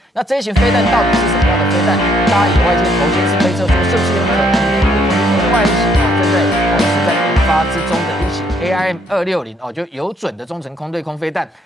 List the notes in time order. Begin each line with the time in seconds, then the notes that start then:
0.56 G2 D3 G3, kick, open hi-hat
0.85 A#1 A#2 F3 A#3, snare
1.13 snare, open hi-hat
1.41 G2 D3 G3, kick
1.70 open hi-hat
1.98 A#1 A#2 F3 A#3
2.26 G2 D3 G3, snare, open hi-hat
2.54 A#1 A#2 F3 A#3, kick
2.85 open hi-hat
3.12 G2 D3 G3, snare
3.40 G2 D3, snare, open hi-hat
3.68 F2 C3 F3, kick
3.97 open hi-hat
4.26 C2 C3 G3 C4
4.54 snare, open hi-hat
4.82 C#2 C#3 G#3 C#4, kick
5.10 G2 D3 G3, open hi-hat, tambourine
5.24 tambourine
5.38 A#1 A#2 F3 A#3, snare, tambourine
5.54 tambourine
5.65 snare, open hi-hat, tambourine
5.94 G2 D3 G3, kick, tambourine
6.10 tambourine
6.23 open hi-hat
6.38 tambourine
6.52 A#1 A#2 F3 A#3, tambourine
6.78 G2 D3 G3, snare, open hi-hat, tambourine
7.08 A#2 F3 A#3, tambourine
7.36 C2 C3 G3 C4, kick, open hi-hat, tambourine
7.50 tambourine
7.65 tambourine
7.78 tambourine
7.92 G2 D3 G3, snare, open hi-hat, tambourine
8.22 kick, tambourine
8.50 kick, snare, tambourine
8.64 snare
8.79 high tom, tambourine
8.93 high tom, tambourine
9.06 D2 D3 A3 D4, mid tom, tambourine
9.22 mid tom
9.34 floor tom, tambourine
9.49 floor tom, tambourine